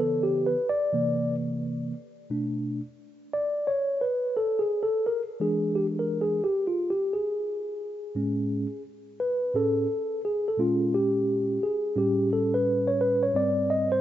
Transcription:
Already playing: C#3 E3 B3
0.00 A4
0.23 G4
0.46 B4
0.70 D5
0.93 C3 E3 A#3
2.30 B2 A3 D4
3.33 D5
3.67 C#5
4.01 B4
4.37 A4
4.59 G#4
4.83 A4
5.06 A#4
5.40 E3 G#3 D4 G#4
5.75 G4
5.99 A#4
6.21 G#4
6.44 G4
6.67 F4
6.90 G4
7.13 G#4
8.15 A2 G#3 C#4
9.20 B4
9.54 A2 C#4 G#4 A4
10.25 G#4
10.48 A4
10.57 A#2 G#3 C#4 F4
10.94 G4
11.63 G#4
11.95 A2 G3 C#4 G4
12.33 A4
12.54 B4
12.87 C#5
13.01 B4
13.23 C#5
13.34 G#2 G3 C4 D5
13.70 D#5
13.92 C5

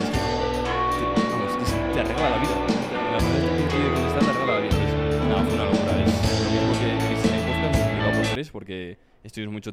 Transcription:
Already playing: D3 A3 C#4 D4 F#4 A4 D5
0.13 B1 B2 F#3 B3 D4 F#4 B4, kick, crash, tambourine
0.39 B3
0.54 tambourine
0.65 F#3 B3 D4 F#4, ride
0.91 B3 D4 F#4, tambourine
1.16 F#3 B3 D4 F#4, snare, ride
1.30 tambourine
1.41 B3 D4 F#4
1.64 B1 B2, kick, ride, tambourine
1.68 B2 F#3 B3 D4 E4 F#4
1.90 B3
2.05 tambourine
2.14 F#3 F#4, ride
2.19 B3 D4 F#4
2.41 D4 F#4, tambourine
2.46 B3 D4
2.68 F#3 B3 C#4 D4 F#4, snare, ride
2.82 tambourine
2.92 B3 D4 F#4
2.96 B3 D4
3.18 E2 E3 B3 E4 F#4 B4, kick, crash, tambourine
3.42 B3
3.58 tambourine
3.69 E3 B3 E4 F#4 G#4, ride
3.95 B3 E4 F#4, tambourine
4.20 E3 B3 E4 F#4, snare, ride
4.33 tambourine
4.45 B3 E4 F#4 G#4
4.70 D2 D3 E3 A3 D4 E4 A4, kick, ride, tambourine
4.85 tambourine
4.96 A3
5.11 tambourine
5.21 E3 A3 D4 E4 A4, high tom
5.36 high tom, tambourine
5.47 E1 A3 D4 A4, tambourine
5.72 F#1 D3 E3 A3 D4 A4, snare
5.88 floor tom, tambourine
5.98 G#1 A3 D4 A4
6.06 snare
6.23 A1 A2 E3 A3 C#4 E4 A4, kick, crash, tambourine
6.48 C#4 E4 A4
6.74 A3 C#4 E4 A4, closed hi-hat
6.99 A2 A3 C#4 E4 A4 F#5, tambourine
7.23 E2 A3 C#4 E4 A4 E5, snare, closed hi-hat
7.38 tambourine
7.47 A3 C#4 E4 A4 E5
7.64 tambourine
7.72 A1 A2 E3 A3 C#4 E4 A4, kick, closed hi-hat, tambourine
7.99 C#4 E4 A4 D5
8.13 tambourine
8.23 A3 C#4 E4 A4 E5, closed hi-hat

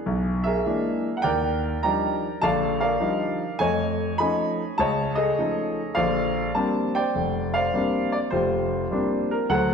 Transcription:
Already playing: B3 G#4
0.06 B1
0.44 G#4 A#4 E5
0.66 E3 G#3 A#3 D4
1.17 F#5
1.22 D#2 A#4 D5 G5
1.83 F3 G3 D4 D#4 D5 G5 A#5
2.42 A#1 D3 D5 F5 A5
2.81 A#4 D5 F5
3.00 F3 G3 D4 D#4
3.59 F2 A3 C#5 D#5 G#5
4.18 F3 A3 C#4 D#4 D#5 G#5 B5
4.78 C#2 C#5 D#5 A5
5.15 G#4 A4 D#5
5.39 F3 A3 C#4 D#4
5.95 A#1 D3 C5 D5 F5
6.55 G3 A#3 C4 D4 A5
6.95 C5 D5 G5
7.15 F1
7.54 C5 D5 F5
7.74 G3 A#3 C4 D4
8.12 D5
8.30 F1 F4 G4 C5
8.91 G3 A#3 C4 D4
9.31 A#4
9.49 D2 F#3 A4 C5 F#5

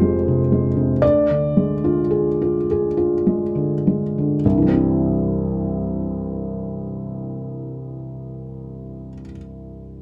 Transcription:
Already playing: F1 F2 C3 F4 G4 G#4 C5
0.00 G#3
0.28 C3
0.52 G#3
0.77 C3
1.02 D2 D5
1.30 D3
1.57 G#3
1.84 F4
2.11 G#4
2.42 F4
2.71 G#4
2.97 F4
3.27 G#3
3.55 D3
3.87 G#3
4.18 D3
4.45 C2
4.52 G2
4.57 E3
4.62 G3
4.68 C4
4.74 E4

